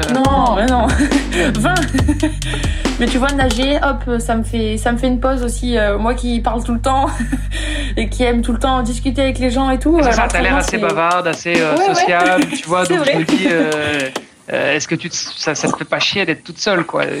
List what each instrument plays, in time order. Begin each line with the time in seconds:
0.03 cross-stick, open hi-hat
0.09 closed hi-hat
0.15 cross-stick, closed hi-hat
0.25 detuned saw bass F1, kick, closed hi-hat
0.46 closed hi-hat
0.68 detuned saw bass C2, closed hi-hat
0.80 cross-stick
0.90 kick, open hi-hat
1.11 detuned saw bass G1, snare
1.33 closed hi-hat
1.55 closed hi-hat
1.76 open hi-hat
1.82 closed hi-hat
1.88 closed hi-hat
1.98 kick, closed hi-hat
2.20 closed hi-hat
2.42 detuned saw bass F1, closed hi-hat
2.54 cross-stick
2.63 kick, open hi-hat
2.85 detuned saw bass F1, snare
3.07 snare, closed hi-hat
3.29 closed hi-hat
3.41 kick
3.51 cross-stick, open hi-hat
3.57 closed hi-hat
3.62 cross-stick, closed hi-hat
3.73 detuned saw bass G1
10.68 kick, closed hi-hat
10.90 closed hi-hat
11.11 closed hi-hat
11.33 kick, closed hi-hat
11.55 snare
11.77 closed hi-hat
11.99 closed hi-hat
12.20 closed hi-hat
12.26 closed hi-hat
12.32 closed hi-hat
12.42 kick, closed hi-hat
12.63 closed hi-hat
12.85 closed hi-hat
13.07 kick, closed hi-hat
13.29 snare
13.51 closed hi-hat
13.72 closed hi-hat
13.84 kick
13.94 closed hi-hat
14.00 closed hi-hat
14.06 closed hi-hat
14.16 kick, closed hi-hat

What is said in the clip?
euh, Non, mais non. 20. mais tu vois, nager, hop, ça me fait, ça me fait une pause aussi. euh, moi qui parle tout le temps et qui aime tout le temps discuter avec les gens et tout. C'est euh, ça, t'as l'air assez bavarde, assez euh, Ouais, ouais. sociable, tu vois. Donc je vrai. me dis, euh, euh, est-ce que tu te- ça, ça te fait pas chier d'être toute seule, quoi?